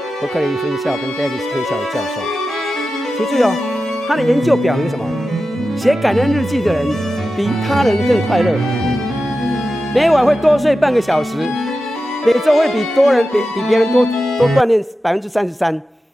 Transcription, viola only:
0.02 0.30 G4 medium
0.29 0.86 F#4 medium
0.84 1.40 C#4 medium
1.39 1.51 D4 medium
1.52 1.58 E4 medium
1.66 1.79 F#4 medium
1.80 1.95 E4 medium
1.93 2.21 D4 medium
2.21 2.37 G#4 medium
2.35 2.49 F#4 medium
2.49 2.76 E4 medium
2.77 2.90 D4 medium
2.91 3.06 C#4 medium
3.05 3.32 D4 medium
3.32 3.59 B3 medium
3.60 4.14 A3 medium
4.15 4.72 B3 medium
4.71 4.84 D#4 medium
4.85 4.90 C#4 soft
4.98 5.14 B3 medium
5.12 5.28 A3 medium
5.27 5.42 G#3 medium
5.41 5.56 A3 medium
5.55 5.67 B3 medium
5.67 5.83 C#4 medium
5.82 6.10 E4 medium
6.08 6.38 B3 medium
6.36 6.50 C#4 medium
6.50 6.56 D4 medium
6.63 6.79 C#4 medium
6.77 6.90 B3 medium
6.90 7.44 A3 medium
7.45 7.53 F#3 medium
7.72 7.85 G#3 medium
7.85 7.91 A3 medium
7.99 8.13 B3 medium
8.12 8.26 C#4 medium
8.27 8.38 D4 medium
8.39 8.45 E4 medium
8.53 8.82 D4 medium
8.82 8.96 B3 medium
8.97 9.12 A3 medium
9.10 9.38 C#4 medium
9.39 9.55 B3 medium
9.54 9.69 A3 medium
9.68 9.95 G#3 medium
9.96 10.10 F3 medium
10.11 10.27 F#3 medium
10.25 10.41 G#3 medium
10.40 10.56 A3 medium
10.55 10.70 B3 medium
10.69 10.82 C#4 medium
10.83 10.91 F#3 medium
11.12 11.41 A3 medium
11.40 11.69 B3 medium
11.68 11.97 C#4 medium
11.95 12.24 D4 medium
12.22 12.51 E4 medium
12.49 12.78 F4 medium
12.77 13.03 C#4 medium
13.04 13.12 B3 medium
13.32 13.40 G#3 medium
13.59 13.85 A3 medium
13.86 14.12 B3 medium

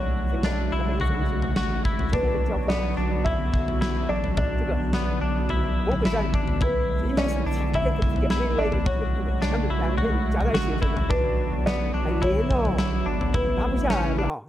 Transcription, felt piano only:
0.00 0.96 C#5 medium
2.13 2.70 B4 medium
2.68 3.26 D5 medium
3.25 4.11 E5 loud
4.09 4.36 D5 medium
4.38 5.46 D5 medium
6.63 7.20 B4 medium
7.18 7.75 D5 medium
7.75 8.61 E5 medium
8.58 8.87 D5 medium
8.86 9.94 C#5 medium
11.09 11.67 B4 medium
11.66 12.24 D5 medium
12.23 13.38 C#5 medium
13.34 14.30 B4 medium

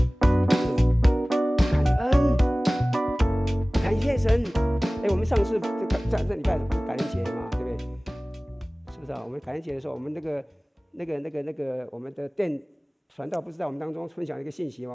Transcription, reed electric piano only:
0.21 0.42 B3 loud
0.21 0.42 D4 medium
0.21 0.43 F#4 medium
0.21 0.43 B4 loud
0.48 0.89 B3 medium
0.48 0.89 D4 medium
0.48 0.90 F#4 medium
0.48 0.90 B4 medium
1.03 1.23 B3 medium
1.03 1.24 D4 medium
1.03 1.24 F#4 medium
1.03 1.24 A#4 medium
1.30 1.91 B3 medium
1.30 1.91 D4 medium
1.30 1.91 F#4 medium
1.30 1.92 D5 medium
1.85 2.10 F#5 medium
2.11 2.32 B3 medium
2.11 2.32 D4 medium
2.11 2.32 F#4 medium
2.11 2.33 C#5 medium
2.11 2.38 D5 medium
2.39 2.79 B3 medium
2.39 2.79 D4 medium
2.39 2.80 F#4 medium
2.39 2.80 B4 medium
2.39 2.65 F#5 medium
2.67 2.92 F#5 medium
2.93 3.13 B3 medium
2.93 3.14 D4 medium
2.93 3.14 F#4 medium
2.93 3.14 D5 medium
2.93 3.19 B5 medium
3.20 3.60 A#3 medium
3.20 3.60 C#4 medium
3.20 3.61 E4 medium
3.20 3.61 A4 loud
3.73 4.34 A#3 medium
3.73 4.34 C#4 medium
3.73 4.35 E4 medium
3.73 4.35 A4 medium
4.55 4.75 A#3 loud
4.55 4.76 C#4 medium
4.55 4.76 E4 medium
4.55 4.76 A#4 loud
4.81 5.22 A#3 medium
4.81 5.23 C#4 medium
4.81 5.23 E4 medium
4.81 5.23 A4 medium
5.36 5.56 A#3 medium
5.36 5.57 C#4 medium
5.36 5.57 E4 medium
5.36 5.57 A4 medium
5.62 6.23 A#3 medium
5.62 6.23 C#4 medium
5.62 6.24 E4 medium
5.62 6.24 A4 loud
6.44 6.64 A#3 medium
6.44 6.65 C#4 medium
6.44 6.65 E4 medium
6.44 6.65 A4 medium
6.70 7.11 A#3 medium
6.70 7.11 C#4 medium
6.70 7.12 E4 medium
6.70 7.12 A4 medium
6.99 7.24 E5 medium
7.25 7.45 A#3 medium
7.25 7.46 C#4 medium
7.25 7.46 E4 medium
7.25 7.46 A4 loud
7.25 7.51 A5 medium
7.52 7.92 B3 medium
7.52 7.93 D4 medium
7.52 7.93 F#4 medium
7.52 7.93 B4 loud
8.06 8.61 B3 medium
8.06 8.61 D4 medium
8.06 8.61 F#4 medium
8.06 8.62 D5 medium
8.87 9.08 B3 loud
8.87 9.08 E4 medium
8.87 9.08 G4 medium
8.87 9.08 B4 loud
9.14 9.55 B3 medium
9.14 9.55 E4 medium
9.14 9.55 G4 medium
9.14 9.56 B4 loud
9.67 9.88 C#4 medium
9.67 9.88 E4 medium
9.67 9.89 A4 medium
9.67 9.89 A#4 medium
9.94 10.55 C#4 loud
9.94 10.55 E4 medium
9.94 10.56 A4 medium
9.94 10.56 A#4 loud
10.76 10.96 C#4 medium
10.76 10.97 E4 medium
10.76 10.97 A4 medium
10.76 10.97 A#4 loud
11.02 11.43 C#4 medium
11.02 11.43 E4 medium
11.02 11.44 A4 medium
11.02 11.44 A#4 loud
11.57 11.77 C#4 medium
11.57 11.78 E4 medium
11.57 11.78 A4 medium
11.57 11.78 A#4 loud

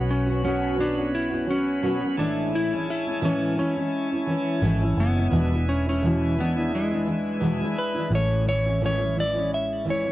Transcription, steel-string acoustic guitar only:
0.00 0.28 B3 soft
0.00 0.27 C#4 soft
0.00 0.25 F#4 medium
0.26 0.43 B3 soft
0.26 0.43 C#4 medium
0.26 0.43 F#4 medium
0.43 0.79 B2 medium
0.43 0.75 F#3 medium
0.43 0.76 B3 medium
0.43 0.77 C#4 medium
0.43 0.78 F#4 medium
0.76 0.97 F#3 medium
0.76 0.97 B3 medium
0.76 0.96 C#4 medium
0.76 0.95 F#4 medium
0.97 1.31 B3 soft
0.97 1.30 C#4 medium
0.97 1.29 F#4 medium
1.30 1.46 B3 soft
1.30 1.47 C#4 medium
1.30 1.47 F#4 medium
1.46 1.81 F#3 medium
1.46 1.82 B3 medium
1.46 1.82 C#4 medium
1.46 1.82 F#4 medium
1.82 2.02 B2 medium
1.82 2.02 F#3 medium
1.82 2.02 B3 medium
1.82 2.01 C#4 medium
1.82 2.01 F#4 medium
2.02 2.17 B3 soft
2.02 2.18 C#4 medium
2.02 2.18 F#4 medium
2.17 2.71 A2 medium
2.17 2.72 E3 medium
2.17 2.72 G#3 medium
2.17 2.70 E4 medium
2.71 3.07 G#3 soft
2.71 3.06 C#4 soft
2.71 3.05 E4 soft
3.06 3.20 G#3 soft
3.06 3.21 C#4 soft
3.06 3.20 E4 medium
3.21 3.56 A2 medium
3.21 3.54 E3 medium
3.21 3.55 G#3 medium
3.21 3.56 C#4 medium
3.21 3.57 E4 loud
3.56 3.76 E3 medium
3.56 3.76 G#3 medium
3.56 3.75 C#4 medium
3.56 3.74 E4 medium
3.75 4.11 G#3 soft
3.75 4.11 C#4 soft
3.75 4.10 E4 medium
4.11 4.26 G#3 soft
4.11 4.27 C#4 soft
4.11 4.27 E4 medium
4.26 4.60 E3 medium
4.26 4.61 G#3 medium
4.26 4.61 C#4 medium
4.26 4.62 E4 medium
4.61 4.81 A2 medium
4.61 4.81 E3 medium
4.61 4.81 G#3 loud
4.61 4.81 C#4 medium
4.61 4.81 E4 loud
4.82 5.17 G#3 soft
4.82 5.16 C#4 medium
4.82 5.15 E4 soft
5.16 5.30 G#3 medium
5.16 5.32 C#4 medium
5.16 5.31 E4 medium
5.31 5.50 E2 medium
5.31 5.50 B2 medium
5.31 5.50 E3 medium
5.31 5.50 G#3 medium
5.31 5.50 D4 medium
5.31 5.50 E4 medium
5.51 5.87 E3 soft
5.51 5.86 G#3 soft
5.51 5.86 D4 medium
5.51 5.85 E4 medium
5.86 6.02 E3 soft
5.86 6.02 G#3 soft
5.86 6.02 D4 soft
5.86 6.01 E4 medium
6.02 6.37 E2 medium
6.02 6.37 B2 medium
6.02 6.36 E3 medium
6.02 6.37 G#3 medium
6.02 6.38 E4 medium
6.37 6.56 E3 medium
6.37 6.56 G#3 medium
6.37 6.55 D4 medium
6.37 6.54 E4 medium
6.56 6.91 E3 soft
6.56 6.91 G#3 soft
6.56 6.90 D4 soft
6.56 6.90 E4 medium
6.91 7.04 E3 soft
6.91 7.06 G#3 soft
6.91 7.06 D4 medium
6.91 7.06 E4 medium
7.06 7.39 E3 medium
7.06 7.40 G#3 medium
7.06 7.40 D4 medium
7.06 7.40 E4 medium
7.40 7.60 E2 medium
7.40 7.60 B2 medium
7.40 7.60 E3 medium
7.40 7.60 G#3 medium
7.40 7.60 D4 medium
7.40 7.59 E4 medium
7.60 7.96 E3 soft
7.60 7.95 G#3 medium
7.60 7.94 D4 medium
7.60 7.93 E4 medium
7.95 8.10 E3 medium
7.95 8.10 G#3 medium
7.95 8.11 D4 medium
7.95 8.10 E4 medium
8.11 8.46 A2 medium
8.11 8.44 E3 medium
8.11 8.44 G#3 medium
8.11 8.45 C#4 medium
8.11 8.46 E4 medium
8.45 8.65 E3 soft
8.45 8.65 G#3 medium
8.45 8.64 C#4 medium
8.45 8.63 E4 medium
8.64 8.81 G#3 soft
8.64 8.81 C#4 soft
8.64 8.80 E4 soft
8.81 9.00 A2 medium
8.81 9.00 E3 medium
8.81 9.00 G#3 medium
8.81 8.99 C#4 medium
8.81 8.98 E4 medium
8.99 9.15 G#3 soft
8.99 9.16 C#4 soft
8.99 9.15 E4 medium
9.15 9.35 E3 medium
9.15 9.35 G#3 medium
9.15 9.35 C#4 medium
9.15 9.34 E4 medium
9.35 9.84 G#3 soft
9.35 9.84 C#4 soft
9.35 9.85 E4 medium
9.85 10.04 E3 medium
9.85 10.05 G#3 medium
9.85 10.04 C#4 medium
9.85 10.02 E4 medium
10.04 10.11 G#3 soft
10.04 10.11 C#4 soft
10.04 10.11 E4 medium

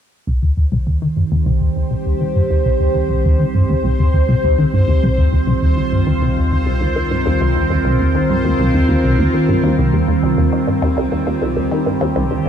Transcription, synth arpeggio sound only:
0.28 0.37 C2 medium
0.43 0.52 D#2 medium
0.57 0.63 D#2 medium
0.72 0.86 C2 medium
0.87 0.96 D#2 medium
1.02 1.16 D#3 medium
1.17 1.22 G2 medium
1.31 1.37 D#2 medium
1.46 1.56 C2 loud
1.61 1.71 D#2 medium
1.76 1.82 D#2 medium
1.91 2.05 C2 medium
2.06 2.15 D#2 medium
2.21 2.35 D#3 medium
2.35 2.41 G2 medium
2.50 2.56 D#2 loud
2.65 2.75 C2 medium
2.80 2.90 D#2 medium
2.95 3.01 D#2 medium
3.10 3.24 C2 medium
3.25 3.34 D#2 medium
3.39 3.54 D#3 medium
3.54 3.60 G2 medium
3.69 3.75 D#2 medium
3.84 3.94 C2 medium
3.99 4.08 D#2 medium
4.14 4.20 D#2 medium
4.29 4.43 C2 medium
4.44 4.53 D#2 medium
4.58 4.73 D#3 medium
4.73 4.79 G2 medium
4.88 4.94 D#2 medium
5.03 5.12 C2 loud
5.18 5.27 D#2 medium
5.33 5.38 D#2 medium
5.47 5.62 C2 loud
5.62 5.72 D#2 medium
5.77 5.91 D#3 medium
5.92 5.98 G2 medium
6.07 6.13 D#2 medium
6.22 6.31 C2 medium
6.37 6.46 D#2 medium
6.52 6.57 D#2 medium
6.66 6.80 C2 medium
6.81 6.91 D#2 medium
6.96 7.10 D#3 medium
7.11 7.17 G2 medium
7.26 7.32 D#2 loud
7.41 7.50 C2 loud
7.56 7.65 D#2 medium
7.70 7.76 D#2 medium
7.85 7.99 C2 medium
8.00 8.10 D#2 medium
8.15 8.29 D#3 medium
8.30 8.36 G2 medium
8.45 8.50 D#2 loud
8.59 8.69 C2 medium
8.74 8.84 D#2 medium
8.89 8.95 D#2 medium
9.04 9.18 C2 medium
9.19 9.28 D#2 medium
9.34 9.48 D#3 medium
9.48 9.54 G2 medium
9.63 9.69 D#2 loud
9.78 9.88 C2 medium
9.93 10.03 D#2 medium
10.08 10.14 D#2 medium
10.23 10.37 C2 loud
10.38 10.47 D#2 medium
10.53 10.67 D#3 medium
10.67 10.73 G2 medium
10.82 10.88 D#2 medium
10.97 11.06 C2 medium
11.12 11.21 D#2 medium
11.27 11.33 D#2 medium
11.42 11.56 C2 medium
11.57 11.66 D#2 medium
11.71 11.86 D#3 medium
11.86 11.92 G2 medium
12.01 12.07 D#2 loud
12.16 12.25 C2 medium
12.31 12.40 D#2 medium

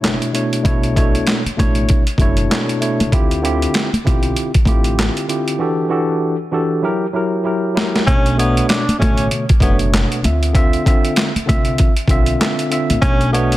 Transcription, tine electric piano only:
0.00 0.29 B2 medium
0.00 0.30 A3 medium
0.00 0.30 D4 medium
0.00 0.30 E4 loud
0.00 0.31 C#5 loud
0.32 0.62 B2 medium
0.32 0.62 A3 medium
0.32 0.63 D4 medium
0.32 0.63 E4 medium
0.32 0.63 C#5 medium
0.63 0.93 B2 medium
0.63 0.93 A3 medium
0.63 0.94 D4 medium
0.63 0.94 E4 medium
0.63 0.94 C#5 loud
0.95 1.40 B2 medium
0.95 1.41 A3 medium
0.95 1.41 D4 medium
0.95 1.41 E4 medium
0.95 1.42 C#5 loud
1.57 2.02 B2 medium
1.57 2.02 A3 medium
1.57 2.03 D4 medium
1.57 2.03 E4 medium
1.57 2.03 C#5 loud
2.19 2.48 B2 medium
2.19 2.49 A3 medium
2.19 2.49 D4 medium
2.19 2.49 E4 medium
2.19 2.50 C#5 loud
2.49 2.78 B2 medium
2.49 2.79 A3 medium
2.49 2.79 D4 medium
2.49 2.80 E4 medium
2.49 2.80 C#5 medium
2.80 3.09 B2 medium
2.80 3.10 A3 medium
2.80 3.10 D4 medium
2.80 3.10 E4 medium
2.80 3.11 C#5 medium
3.12 3.41 D3 medium
3.12 3.41 C4 medium
3.12 3.42 E4 medium
3.12 3.42 F4 medium
3.12 3.42 G4 loud
3.42 3.88 D3 loud
3.42 3.88 C4 medium
3.42 3.88 E4 medium
3.42 3.89 F4 medium
3.42 3.89 G4 loud
4.04 4.49 D3 medium
4.04 4.50 C4 medium
4.04 4.50 E4 medium
4.04 4.50 F4 medium
4.04 4.51 G4 loud
4.66 5.24 D3 loud
4.66 5.24 C4 medium
4.66 5.25 E4 medium
4.66 5.25 F4 medium
4.66 5.25 G4 loud
5.27 5.57 D3 medium
5.27 5.57 C4 medium
5.27 5.58 E4 medium
5.27 5.58 F4 medium
5.27 5.58 G4 medium
5.59 5.88 E3 loud
5.59 5.88 D4 medium
5.59 5.89 F#4 medium
5.59 5.89 G4 medium
5.59 5.89 A4 medium
5.89 6.35 E3 medium
5.89 6.35 D4 medium
5.89 6.35 F#4 medium
5.89 6.36 G4 medium
5.89 6.36 A4 medium
6.51 6.83 E3 medium
6.51 6.83 D4 medium
6.51 6.84 F#4 medium
6.51 6.83 G4 medium
6.51 6.84 A4 loud
6.82 7.05 F#3 medium
6.82 7.05 E4 medium
6.82 7.06 G4 medium
6.82 7.06 A#4 loud
7.13 7.42 F#3 medium
7.13 7.43 E4 medium
7.13 7.44 G4 medium
7.13 7.44 A#4 loud
7.44 7.73 F#3 medium
7.44 7.74 E4 medium
7.44 7.74 G4 medium
7.44 7.75 A#4 medium
7.74 8.04 F#3 medium
7.74 8.05 E4 medium
7.74 8.05 G4 medium
7.74 8.06 A#4 medium
8.06 8.36 B2 medium
8.06 8.36 A3 medium
8.06 8.37 D4 medium
8.06 8.37 C#5 loud
8.37 8.82 B2 loud
8.37 8.83 A3 medium
8.37 8.83 D4 medium
8.37 8.84 C#5 loud
8.98 9.44 B2 medium
8.98 9.45 D3 medium
8.98 9.44 A3 medium
8.98 9.45 C#5 loud
9.60 10.19 B2 medium
9.60 10.19 A3 medium
9.60 10.20 D4 medium
9.60 10.20 C#5 loud
10.22 10.52 D3 medium
10.22 10.52 C4 medium
10.22 10.53 F4 medium
10.22 10.53 E5 medium
10.53 10.83 D3 loud
10.53 10.83 C4 medium
10.53 10.84 F4 medium
10.53 10.84 E5 loud
10.85 11.30 D3 medium
10.85 11.30 C4 medium
10.85 11.31 F4 medium
10.85 11.31 E5 loud
11.46 11.91 D3 loud
11.46 11.92 C4 medium
11.46 11.92 F4 medium
11.46 11.93 E5 loud
12.08 12.38 D3 loud
12.08 12.38 C4 medium
12.08 12.39 F4 medium
12.08 12.39 E5 loud
12.39 12.68 D3 medium
12.39 12.69 C4 medium
12.39 12.69 F4 medium
12.39 12.70 E5 medium
12.70 12.99 D3 medium
12.70 13.00 C4 medium
12.70 13.00 F4 medium
12.70 13.01 E5 medium
13.01 13.30 B2 medium
13.01 13.31 A3 medium
13.01 13.31 D4 medium
13.01 13.32 C#5 loud
13.32 13.56 B2 loud
13.32 13.56 A3 medium
13.32 13.56 D4 medium
13.32 13.56 C#5 loud

